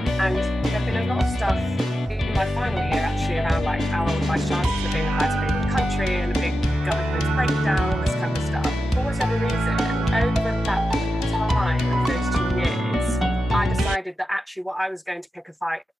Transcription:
Already playing: D4
0.05 B1 B2 F#3 B3 D4 D5, kick, open hi-hat
0.34 B1 B2 F#3 B3 D4 D5
0.63 B1 B2 F#3 B3 D4, snare, open hi-hat
0.78 F#3 B3 D4
0.91 F#2 B2 F#3 B3 D4 F#4
1.06 F#3 B3 D4
1.19 B1 B3 F#5, kick, open hi-hat
1.34 F#3 B3 D4
1.47 F#2 B2 F#3 B3 D4 F#4 E5, kick
1.77 B2 F#3 B3 D4, snare, open hi-hat
1.90 F#3 B3 D4
2.05 F#1 F#3, muted clean electric guitar stroke
2.19 F#3 B3 D4, kick
2.33 G1 G2 D3 G3 B3 D4 D5, kick, open hi-hat
2.62 E1 D3 G3 B3 D4
2.77 F#5
2.91 G1 G2 D3 G3 B3 D4 G5, snare, open hi-hat
3.06 G3 B3 D4
3.20 D3 G3 B3 D4 G4
3.34 G3 B3 D4 E5
3.49 G1 B3 D5, kick, snare
3.63 G3 B3 D4
3.77 G1 D3 G3 B3 D4 G4, snare
4.06 D2 G2 D3 G3 B3 D4, snare
4.20 G3 B3 D4, snare
4.35 D2 B3, muted clean electric guitar stroke, snare
4.50 G3 B3 D4, snare
4.63 G1 G2 B3 D4 G4 B5, kick, crash
4.92 G1 D3, ride
5.20 G1 B3 G5, snare, ride
5.49 G1 G3, kick, ride
5.63 kick
5.77 G1 D4 F#5, kick, ride
6.06 G1 B3, ride
6.35 C#2 D4, snare, ride
6.62 D2 D3 E3 A3 D4 F#4, kick, snare, ride
6.91 D2 D3 E5, ride
7.20 D2 D3, ride
7.48 D2 A3, snare, ride
7.77 D2 F#3, kick, ride
7.92 kick
8.05 B2 E4 D5, kick, ride
8.35 D2 A3, ride
8.64 B1 E4, snare, ride
8.92 A1 A2 E3 A3 C#4, kick, ride
9.20 A1 A2 A5, ride
9.49 A1 E3, ride
9.78 A1 C#4 F#5, snare, ride
10.07 A1 A3, kick, ride
10.21 kick
10.36 A1 E4 E5, kick, ride
10.65 A1 C#4, ride
10.77 G5
10.90 A1 E4 A5, snare, ride
11.22 A1 C#4, snare, ride
11.33 A5
11.49 B2 F#3 B5, kick, ride
11.53 D4
11.79 B1 B3, ride
11.93 B5
12.05 B1 F#4 C#6, snare, ride
12.34 B1 D4 D6, kick, ride
12.50 kick
12.65 A2 C#5, kick, snare
12.93 B1 F#4 D5, high tom
13.08 high tom
13.21 B1 C#5 F#5, mid tom
13.50 B1 F#4 A5, floor tom
13.66 floor tom
13.79 G1 G3 A3 D4 G4 A4 B4 G5 B5, kick, crash

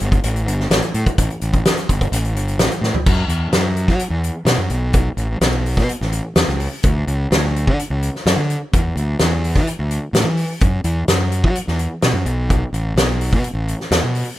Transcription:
0.00 G1, closed hi-hat
0.12 kick, closed hi-hat
0.24 A1, closed hi-hat
0.36 closed hi-hat
0.47 G1, closed hi-hat
0.60 snare
0.70 A1, snare, closed hi-hat
0.82 closed hi-hat
0.94 A2, closed hi-hat
1.06 kick, closed hi-hat
1.18 A1, kick, closed hi-hat
1.30 closed hi-hat
1.41 A1, closed hi-hat
1.53 kick, closed hi-hat
1.65 snare, closed hi-hat
1.77 snare, closed hi-hat
1.89 G1, kick, closed hi-hat
2.01 kick, closed hi-hat
2.12 A1, closed hi-hat
2.25 closed hi-hat
2.36 G1, closed hi-hat
2.48 closed hi-hat
2.58 A1, snare, closed hi-hat
2.71 closed hi-hat
2.81 A2, snare
2.94 floor tom
3.06 F#2, kick, crash
3.28 E2, closed hi-hat
3.52 F#2, snare, closed hi-hat
3.77 closed hi-hat
3.88 F#3, kick, snare
3.99 closed hi-hat
4.10 E2
4.24 closed hi-hat
4.45 B2, snare, closed hi-hat
4.58 F#2
4.70 B1, closed hi-hat
4.93 kick, closed hi-hat
5.17 A1, closed hi-hat
5.41 B1, snare, closed hi-hat
5.66 open hi-hat
5.77 B2, kick, snare
5.89 closed hi-hat
6.01 A1, snare
6.12 closed hi-hat
6.36 E2, snare, closed hi-hat
6.48 C#2, snare
6.60 open hi-hat
6.83 D2, kick, closed hi-hat
7.07 C#2, closed hi-hat
7.31 D2, snare, closed hi-hat
7.56 closed hi-hat
7.67 D3, kick
7.79 closed hi-hat
7.90 C#2
8.03 closed hi-hat
8.15 snare
8.26 F#2, snare, closed hi-hat
8.36 D3
8.50 closed hi-hat
8.73 E2, kick, closed hi-hat
8.96 D2, closed hi-hat
9.19 E2, snare, closed hi-hat
9.44 open hi-hat
9.55 E3, kick, snare
9.67 closed hi-hat
9.79 D2
9.91 closed hi-hat
10.13 A2, snare, closed hi-hat
10.24 E3
10.37 open hi-hat
10.61 F#2, kick, closed hi-hat
10.84 E2, closed hi-hat
11.08 F#2, snare, closed hi-hat
11.32 closed hi-hat
11.44 F#3, kick
11.55 closed hi-hat
11.67 E2, snare
11.79 closed hi-hat
12.02 B2, snare, closed hi-hat
12.13 F#2
12.25 B1, closed hi-hat
12.50 kick, closed hi-hat
12.73 A1, closed hi-hat
12.95 B1, snare, closed hi-hat
13.21 open hi-hat
13.33 B2, kick
13.44 closed hi-hat
13.53 A1
13.68 closed hi-hat
13.80 snare
13.91 E2, snare, closed hi-hat
14.03 B2
14.15 open hi-hat

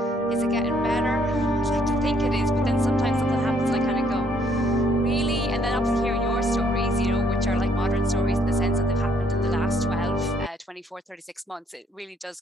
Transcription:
Already playing: A#3 G4 D5
0.01 G1 G2 D5
0.68 D#4
1.35 D4
2.63 C4
5.26 A#3

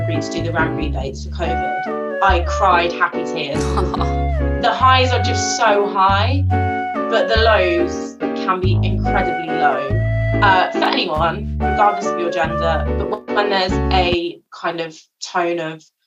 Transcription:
Already playing: A1 E5
0.14 A3 C#4 E4 G4
0.38 A1
0.57 B1 A3 C#4 E4 G4
0.81 C#2
1.00 D2
1.44 A3 D4 F#4 A4 F#5
1.85 A3 D4 F#4 A4 D#5
1.91 D5
2.11 C#5
2.29 D2 D5
2.37 F5
2.44 D5 D#5
2.70 B3 D4 F#4 A4
3.12 B3 D4 F#4 A4
3.54 C#2 A3 C#4 F#4 A4
3.96 C#2 B3 C#4 F4 G#4 F5
4.39 B3 C#4 F4 G#4 C#5
4.76 F5
4.80 F#2 F#5
4.90 F5
5.00 F#5 G#5
5.23 A3 C#4 F#4 G#4
5.65 A3 C#4 F#4 G#4
6.09 F#2
6.50 A3 C#4 F#4 A4 F#5
6.94 A3 C#4 F#4 A4 D5
7.18 C#5
7.35 D#2 D#5
7.78 A#3 C#4 D#4 G4
8.20 A#3 C#4 D#4 G4
8.63 G#1
9.05 B3 D4 F#4 G#4 F#5
9.47 B3 D4 F#4 G#4 F#5
9.72 D5
9.89 A1 E5
10.32 A3 C#4 E4 G4
10.74 A3 C#4 E4 G4
11.16 D2
11.60 A3 D4 F#4 A4 F#5
11.85 F5
12.01 A3 D4 F#4 A4 D5
12.29 C#5
12.44 D2 D5
12.86 B3 D4 F#4 A4
13.28 B3 D4 F#4 A4
13.69 C#2 A3 C#4 F#4 A4

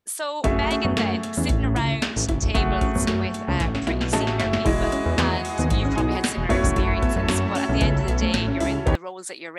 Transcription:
0.44 F#1 A3 F#4 G#4 E5, kick, closed hi-hat
0.59 muted clean electric guitar stroke
0.71 C#4, closed hi-hat
0.85 F#2 B3
0.97 F#2 A3, snare, closed hi-hat
1.23 muted clean electric guitar stroke, closed hi-hat
1.37 E2 C#4
1.49 A1, muted clean electric guitar stroke, kick, closed hi-hat
1.64 C#4
1.76 C#2 E4, closed hi-hat
2.02 snare, closed hi-hat
2.16 A1
2.29 F#1 E4, kick, closed hi-hat
2.42 E1, kick
2.54 F#1 A3 F#4 G#4 F#5, kick, closed hi-hat
2.69 muted clean electric guitar stroke
2.81 C#4, kick, closed hi-hat
2.95 F#2 B3
3.07 F#2 A3, snare, closed hi-hat
3.34 muted clean electric guitar stroke, closed hi-hat
3.48 C#2 C#4
3.60 A1, muted clean electric guitar stroke, kick, snare, closed hi-hat
3.75 C#4, snare
3.87 B1 E4, snare, closed hi-hat
4.01 snare
4.12 A1 A3 C#4 F#4 G#4 D#5 A5, snare, closed hi-hat
4.20 E5
4.27 muted clean electric guitar stroke, snare
4.39 F#1 E5, snare, closed hi-hat
4.53 A3, snare
4.65 E1 E3 G#3 E4 F#4 G#4 D#5, kick, closed hi-hat, crash
4.80 muted clean electric guitar stroke
4.92 C#4, closed hi-hat
5.06 E2
5.18 E2 B3, snare, closed hi-hat
5.33 muted clean electric guitar stroke
5.45 open hi-hat
5.59 D#2 B3
5.70 G#1, muted clean electric guitar stroke, kick, closed hi-hat
5.85 C#4
5.97 B1 D#4, closed hi-hat
6.24 muted clean electric guitar stroke, snare, closed hi-hat
6.37 E1
6.49 F#1 F#3 A3 B3 C#4 E4 F#4 A4 C#5, kick, open hi-hat
6.64 E1 C#4, kick
6.76 F#1 E4, kick, closed hi-hat
7.02 B3, kick, closed hi-hat
7.16 F#2, muted clean electric guitar stroke
7.28 F#2, muted clean electric guitar stroke, snare, closed hi-hat
7.55 C#4, open hi-hat
7.69 B1 C#4
7.81 C#2 B3, kick, closed hi-hat
8.08 B1, muted clean electric guitar stroke, closed hi-hat
8.22 A3
8.34 A1, muted clean electric guitar stroke, snare, closed hi-hat
8.48 C#4
8.60 C#2 E4, open hi-hat
8.86 D#2 D#3 B3 D#4 G4 C#5 F#5, kick, closed hi-hat

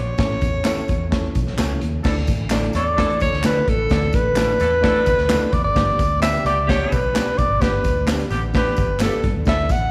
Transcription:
Already playing: A#1 C#5
0.18 A1 A2 C#4 E4 A4 C#5, kick, snare, closed hi-hat, tambourine
0.41 E2, kick, closed hi-hat, tambourine
0.64 C#4 E4 A4 C#5, snare, clap, closed hi-hat, tambourine
0.77 muted fingered electric bass stroke
0.88 E2, kick, closed hi-hat, tambourine
1.11 C#4 E4 A4 C#5, kick, snare, closed hi-hat, tambourine
1.35 B1, kick, closed hi-hat, tambourine
1.47 snare
1.57 C#2 C#4 E4 A4 C#5, snare, clap, closed hi-hat, tambourine
1.81 D#2, closed hi-hat
2.03 D2 D3 E3 A3 D4 E4 A4 D5, kick, snare, crash, tambourine
2.27 A1, kick, closed hi-hat, tambourine
2.50 A3 D4 E4 A4 D5, snare, clap, closed hi-hat, tambourine
2.63 closed hi-hat
2.73 E2 E3 D4 A4 D5, closed hi-hat, tambourine
2.97 E3 A3 D4 E4 A4 D5, kick, snare, closed hi-hat
3.10 closed hi-hat
3.20 D2 C#5, kick, closed hi-hat, tambourine
3.33 D2, snare
3.43 D3 A3 D4 E4 A4 B4 D5, snare, clap, closed hi-hat, tambourine
3.68 A1 A4, kick, closed hi-hat
3.90 D2 D3 E3 A3 D4 E4 A4 D5, kick, snare, closed hi-hat, tambourine
4.13 A1 B4, kick, closed hi-hat, tambourine
4.36 A3 D4 E4 A4 D5, snare, clap, closed hi-hat, tambourine
4.60 E2 E3 D4 A4, closed hi-hat, tambourine
4.81 E3 A3 D4 E4 A4 D5, kick, snare, closed hi-hat
4.95 closed hi-hat
5.06 D2, kick, closed hi-hat, tambourine
5.18 D2, snare
5.28 A3 D4 E4 A4 D5, snare, clap, closed hi-hat, tambourine
5.52 E2 D5, kick, closed hi-hat, tambourine
5.63 G#1 D5
5.75 G1 G2 D3 B3 D4 G4 B4 D5, kick, snare, closed hi-hat, tambourine
5.99 D2, kick, closed hi-hat, tambourine
6.21 B3 D4 G4 B4 D5 E5, snare, clap, closed hi-hat, tambourine
6.34 closed hi-hat
6.45 C#2 D3 B3 G4 D5, closed hi-hat, tambourine
6.67 D3 B3 D4 G4 B4 C#5 D5, kick, snare, closed hi-hat, tambourine
6.92 B1 B4, kick, closed hi-hat, tambourine
7.14 B3 D4 G4 B4 D5, snare, clap, closed hi-hat, tambourine
7.38 B1 D5, kick, closed hi-hat, tambourine
7.49 G#1
7.61 G1 G2 D3 B3 D4 G4 B4 D5, kick, snare, closed hi-hat, tambourine
7.84 D2, kick, closed hi-hat, tambourine
8.07 B3 D4 G4 B4 D5, snare, clap, closed hi-hat, tambourine
8.20 closed hi-hat
8.30 A1 D3 B3 G4, closed hi-hat, tambourine
8.53 D3 B3 D4 G4 B4 D5, kick, snare, closed hi-hat, tambourine
8.67 closed hi-hat
8.76 G1, kick, closed hi-hat, tambourine
8.88 G1
8.99 B3 D4 G4 A4 B4 D5, snare, clap, closed hi-hat, tambourine
9.24 G2, kick, closed hi-hat
9.36 D#2
9.45 D2 D3 E3 A3 D4 E4 A4 D5 E5, kick, snare, closed hi-hat, tambourine
9.69 A1 F#5, kick, closed hi-hat, tambourine

